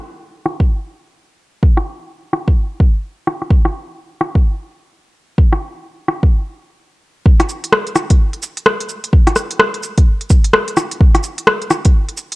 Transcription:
0.46 cross-stick medium
0.60 kick medium
1.63 kick loud
1.77 cross-stick medium
2.33 cross-stick medium
2.48 kick medium
2.80 kick loud
3.27 cross-stick medium
3.42 cross-stick soft
3.50 kick loud
3.65 cross-stick medium
4.21 cross-stick medium
4.35 kick medium
5.38 kick loud
5.53 cross-stick medium
6.08 cross-stick medium
6.23 kick medium
7.26 kick loud
7.40 cross-stick medium
7.40 closed hi-hat soft
7.49 cabasa medium
7.64 closed hi-hat medium
7.72 cross-stick loud
7.87 closed hi-hat soft
7.96 cross-stick medium
7.96 cabasa medium
8.10 kick loud
8.10 closed hi-hat medium
8.33 closed hi-hat soft
8.43 cabasa medium
8.57 closed hi-hat medium
8.66 cross-stick loud
8.80 closed hi-hat soft
8.89 cabasa medium
9.04 closed hi-hat medium
9.13 kick loud
9.27 cross-stick medium
9.27 closed hi-hat soft
9.36 cross-stick medium
9.36 cabasa medium
9.51 closed hi-hat medium
9.59 cross-stick loud
9.74 closed hi-hat soft
9.83 cabasa medium
9.98 kick loud
9.98 closed hi-hat medium
10.21 closed hi-hat soft
10.30 kick loud
10.30 cabasa medium
10.44 closed hi-hat medium
10.53 cross-stick loud
10.68 closed hi-hat soft
10.77 cross-stick medium
10.77 cabasa medium
10.91 closed hi-hat medium
11.01 kick loud
11.15 cross-stick medium
11.15 closed hi-hat soft
11.23 cabasa medium
11.38 closed hi-hat medium
11.47 cross-stick loud
11.62 closed hi-hat soft
11.71 cross-stick medium
11.71 cabasa medium
11.85 kick loud
11.85 closed hi-hat medium
12.09 closed hi-hat soft
12.17 cabasa medium
12.32 closed hi-hat medium

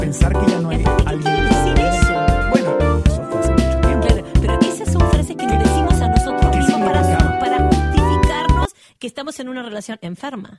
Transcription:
0.00 0.95 E3 medium
0.00 0.95 B3 medium
0.00 0.95 D4 medium
0.00 0.95 F#4 medium
0.00 0.95 G4 medium
0.00 0.47 D5 loud
0.21 0.43 C#2 loud
0.21 kick medium
0.21 closed hi-hat medium
0.34 0.58 D4 loud
0.34 0.58 F#4 medium
0.34 0.58 G4 medium
0.34 0.58 B4 loud
0.34 closed hi-hat medium
0.47 snare loud
0.47 closed hi-hat medium
0.60 closed hi-hat soft
0.73 0.94 G#1 medium
0.73 open hi-hat medium
0.86 0.99 D4 loud
0.86 0.99 F#4 loud
0.86 0.99 G4 medium
0.86 0.99 B4 loud
0.86 kick medium
0.99 1.09 G1 loud
0.99 3.04 G3 medium
0.99 3.04 D4 medium
0.99 5.09 F4 medium
0.99 3.04 A4 medium
0.99 3.04 A#4 medium
0.99 kick loud
0.99 closed hi-hat loud
1.25 1.73 G5 loud
1.25 closed hi-hat medium
1.38 1.48 F1 medium
1.50 1.78 F1 medium
1.50 1.80 D4 medium
1.50 1.80 F4 medium
1.50 1.80 A4 medium
1.50 1.80 A#4 medium
1.50 snare loud
1.50 closed hi-hat loud
1.76 1.98 G1 medium
1.76 2.57 F5 loud
1.76 kick loud
1.76 closed hi-hat medium
2.02 kick loud
2.02 closed hi-hat loud
2.15 2.39 D4 medium
2.15 2.39 F4 medium
2.15 2.39 A4 medium
2.15 2.39 C5 medium
2.28 2.49 F1 loud
2.28 kick medium
2.28 closed hi-hat medium
2.41 closed hi-hat medium
2.54 2.80 C5 loud
2.54 snare loud
2.54 closed hi-hat medium
2.67 2.96 D4 loud
2.67 2.97 F4 medium
2.67 2.97 A4 medium
2.67 2.97 A#4 loud
2.80 3.01 D#2 medium
2.80 2.92 D5 medium
2.80 open hi-hat medium
3.06 3.16 D2 loud
3.06 5.11 D3 medium
3.06 5.11 A3 medium
3.06 5.11 C4 medium
3.06 5.11 E4 medium
3.06 4.07 E5 loud
3.06 kick loud
3.06 closed hi-hat loud
3.31 3.55 E4 medium
3.31 3.55 F4 medium
3.31 3.55 A4 medium
3.31 3.56 C5 medium
3.31 closed hi-hat medium
3.45 3.55 C2 medium
3.58 3.85 C2 medium
3.58 snare loud
3.58 closed hi-hat loud
3.83 4.05 D2 loud
3.83 4.13 E4 loud
3.83 4.13 F4 medium
3.83 4.13 A4 medium
3.83 4.13 C5 loud
3.83 kick medium
3.83 closed hi-hat medium
4.07 4.57 D5 loud
4.07 kick loud
4.07 closed hi-hat loud
4.35 4.56 C2 loud
4.35 kick medium
4.35 closed hi-hat medium
4.48 4.72 E4 medium
4.48 4.72 F4 medium
4.48 4.72 A4 medium
4.48 4.72 C5 loud
4.48 closed hi-hat soft
4.61 snare loud
4.61 closed hi-hat medium
4.87 5.08 F2 medium
4.87 open hi-hat medium
5.00 5.13 E4 loud
5.00 5.13 F4 loud
5.00 5.13 A4 medium
5.00 5.13 D5 loud
5.00 kick medium
5.13 5.24 E2 loud
5.13 8.65 E3 medium
5.13 8.65 B3 medium
5.13 8.65 D4 medium
5.13 8.65 E4 medium
5.13 8.65 G4 medium
5.13 kick loud
5.13 closed hi-hat loud
5.39 5.85 G5 medium
5.39 closed hi-hat medium
5.52 5.62 D2 medium
5.64 5.86 D2 medium
5.64 5.94 D4 medium
5.64 5.94 F#4 medium
5.64 5.94 G4 medium
5.64 5.94 B4 medium
5.64 snare loud
5.64 closed hi-hat loud
5.84 5.92 F5 medium
5.90 6.12 E2 loud
5.90 6.93 F#5 loud
5.90 kick medium
5.90 closed hi-hat medium
6.16 kick loud
6.16 closed hi-hat loud
6.29 6.53 D4 medium
6.29 6.53 F#4 medium
6.29 6.53 G4 medium
6.29 6.53 B4 medium
6.42 6.63 C#2 medium
6.42 kick loud
6.42 closed hi-hat medium
6.55 closed hi-hat soft
6.68 snare loud
6.68 closed hi-hat medium
6.81 7.10 D4 medium
6.81 7.11 F#4 medium
6.81 7.11 G4 medium
6.81 7.11 C#5 loud
6.81 closed hi-hat soft
6.94 7.15 F2 medium
6.94 7.73 F#5 loud
6.94 open hi-hat medium
7.20 7.30 E2 loud
7.20 kick loud
7.20 closed hi-hat loud
7.45 7.69 D4 medium
7.45 7.69 F#4 medium
7.45 7.69 G4 medium
7.45 7.70 D5 medium
7.45 closed hi-hat medium
7.59 7.69 D2 medium
7.71 7.93 D2 loud
7.71 7.97 G5 loud
7.71 snare loud
7.71 closed hi-hat loud
7.97 8.19 E2 medium
7.97 8.27 D4 medium
7.97 8.27 F#4 medium
7.97 8.27 G4 medium
7.97 8.27 D5 loud
7.97 8.65 B5 loud
7.97 kick medium
7.97 closed hi-hat medium
8.23 kick loud
8.23 closed hi-hat loud
8.49 8.65 C#2 loud
8.49 kick loud
8.49 closed hi-hat medium
8.62 8.65 D4 medium
8.62 8.65 F#4 medium
8.62 8.65 G4 medium

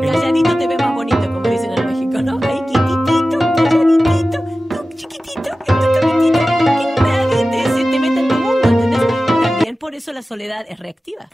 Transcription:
0.00 0.13 C4 medium
0.14 0.45 E4 medium
0.45 0.79 F4 medium
0.45 darbuka tek medium
0.45 frame drum medium
0.79 1.10 C#4 medium
0.79 darbuka ka soft
1.11 1.45 C4 medium
1.11 darbuka dum medium
1.11 frame drum medium
1.44 1.76 A#3 medium
1.77 2.45 C4 medium
1.77 darbuka tek medium
1.77 frame drum medium
2.10 darbuka ka soft
2.42 2.74 C#4 medium
2.42 frame drum medium
2.74 3.07 C4 medium
2.74 frame drum medium
2.74 darbuka dum medium
3.07 3.40 E4 medium
3.07 darbuka ka soft
3.40 3.57 F4 medium
3.40 darbuka tek medium
3.40 frame drum medium
3.57 3.65 E4 medium
3.65 3.70 C#4 medium
3.71 3.98 E4 medium
3.99 4.04 E4 medium
4.05 5.00 F4 medium
4.05 darbuka dum medium
4.05 frame drum medium
4.38 darbuka ka soft
4.70 darbuka tek medium
4.70 frame drum medium
5.04 darbuka tek medium
5.11 darbuka ka medium
5.20 darbuka tek medium
5.28 darbuka ka medium
5.36 darbuka tek medium
5.36 frame drum medium
5.44 darbuka ka medium
5.53 darbuka tek medium
5.61 darbuka ka medium
5.68 6.01 C4 medium
5.68 6.31 C5 medium
5.68 5.78 C5 medium
5.68 darbuka dum medium
5.68 frame drum medium
5.77 5.86 C#5 medium
5.84 6.05 C5 medium
6.02 6.33 E4 medium
6.02 6.12 E5 medium
6.11 6.19 F5 medium
6.18 6.38 E5 medium
6.34 6.40 F4 medium
6.34 6.47 F5 medium
6.34 6.49 F5 medium
6.34 darbuka tek medium
6.34 frame drum medium
6.40 6.47 E4 medium
6.47 6.59 F4 medium
6.47 6.97 F5 medium
6.47 6.70 F5 medium
6.59 6.66 E4 medium
6.66 6.96 C#4 medium
6.66 7.02 C#5 medium
6.97 7.32 C4 medium
6.97 7.33 C5 medium
6.97 frame drum medium
6.97 darbuka dum medium
7.01 7.36 C5 medium
7.31 7.65 A#3 medium
7.31 7.67 A#4 medium
7.31 7.61 A#4 medium
7.59 7.67 C#5 medium
7.65 8.28 C4 medium
7.65 8.17 C5 medium
7.65 8.31 C5 medium
7.65 darbuka tek medium
7.65 frame drum medium
7.99 darbuka ka soft
8.16 8.32 C#5 medium
8.30 8.61 C4 medium
8.30 8.65 C5 medium
8.30 8.62 C5 medium
8.30 darbuka tek medium
8.30 frame drum medium
8.63 8.97 A#3 medium
8.63 8.98 A#4 medium
8.63 8.97 A#4 medium
8.63 frame drum medium
8.63 darbuka dum medium
8.94 9.03 C4 medium
8.94 9.09 C5 medium
8.94 9.10 C5 medium
9.01 9.10 A#3 medium
9.09 9.28 C4 medium
9.09 9.30 C5 medium
9.09 9.28 C5 medium
9.28 9.44 E4 medium
9.28 9.43 E5 medium
9.28 9.46 E5 medium
9.28 darbuka tek medium
9.28 frame drum medium
9.44 9.60 F4 medium
9.44 9.61 F5 medium
9.44 9.62 F5 medium
9.60 9.64 E4 loud
9.60 9.64 E5 medium

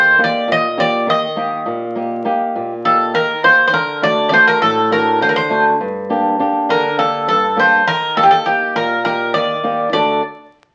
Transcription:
0.00 0.17 D#3 soft
0.00 0.17 A#3 soft
0.00 0.18 D#4 soft
0.00 0.18 G4 medium
0.00 0.19 C5 medium
0.18 0.66 A#3 medium
0.18 0.66 D#4 soft
0.18 0.67 G4 medium
0.24 0.52 D5 medium
0.48 1.05 A#2 medium
0.52 0.78 D#5 medium
0.77 1.25 A#3 soft
0.77 1.25 D#4 soft
0.77 1.25 G4 medium
0.77 1.06 D5 medium
1.07 1.64 D#3 medium
1.07 1.64 D#5 medium
1.36 1.84 A#3 medium
1.36 1.84 D#4 soft
1.36 1.84 G4 medium
1.66 2.23 A#2 medium
1.95 2.23 A#3 soft
1.95 2.24 D#4 soft
1.95 2.24 G4 medium
2.25 2.72 A#3 medium
2.25 2.72 D#4 soft
2.25 2.73 G4 medium
2.56 3.13 A#2 medium
2.85 3.32 A#3 soft
2.85 3.32 D#4 soft
2.85 3.32 G4 soft
2.85 3.12 A4 medium
3.14 3.71 D#3 medium
3.14 3.42 A#4 medium
3.44 3.67 A#3 soft
3.44 3.68 D#4 soft
3.44 3.68 G4 medium
3.44 3.65 C5 medium
3.67 3.73 C5 medium
3.73 4.30 D3 medium
3.73 4.03 A#4 medium
4.02 4.30 A3 medium
4.02 4.31 D4 soft
4.02 4.31 F#4 medium
4.02 4.28 D5 medium
4.29 4.79 A3 medium
4.29 4.79 D4 medium
4.29 4.79 F#4 medium
4.29 4.33 D5 medium
4.33 4.47 C5 medium
4.47 4.61 A#4 medium
4.62 5.19 A2 medium
4.62 4.89 A4 medium
4.90 5.38 A3 soft
4.90 5.38 D4 soft
4.90 5.38 F#4 soft
4.90 5.19 A#4 medium
5.21 5.78 D3 medium
5.21 5.28 C5 medium
5.29 5.36 A#4 medium
5.36 5.64 C5 medium
5.50 5.74 A3 medium
5.50 5.74 D4 soft
5.50 5.74 F#4 medium
5.81 6.38 G2 medium
6.10 6.38 A#3 medium
6.10 6.39 D4 soft
6.10 6.39 G4 medium
6.39 6.87 A#3 medium
6.39 6.87 D4 soft
6.39 6.87 G4 medium
6.69 7.26 D3 medium
6.69 6.97 A#4 medium
6.97 7.45 A#3 soft
6.97 7.45 D4 soft
6.97 7.46 G4 medium
6.97 7.27 A4 medium
7.28 7.85 G2 medium
7.28 7.59 A4 medium
7.56 7.80 A#3 medium
7.56 7.81 D4 soft
7.56 7.81 G4 medium
7.56 7.86 C5 medium
7.87 8.44 D#3 medium
7.87 8.17 A#4 medium
8.17 8.45 A#3 soft
8.17 8.46 D#4 soft
8.17 8.46 G4 medium
8.17 8.23 A4 medium
8.23 8.30 G4 medium
8.31 8.45 A4 medium
8.46 8.93 A#3 medium
8.46 8.94 D#4 soft
8.46 8.73 G4 medium
8.46 8.94 G4 medium
8.76 9.33 A#2 medium
8.76 9.03 A#4 medium
9.05 9.52 A#3 soft
9.05 9.52 D#4 soft
9.05 9.53 G4 soft
9.05 9.32 A#4 medium
9.34 9.92 D#3 medium
9.34 9.89 D5 medium
9.63 9.87 A#3 medium
9.63 9.88 D#4 soft
9.63 9.88 G4 medium
9.92 10.20 D3 soft
9.92 10.20 A3 soft
9.92 10.21 D4 soft
9.92 10.21 F#4 soft
9.92 10.21 A4 soft
9.92 10.21 D5 medium

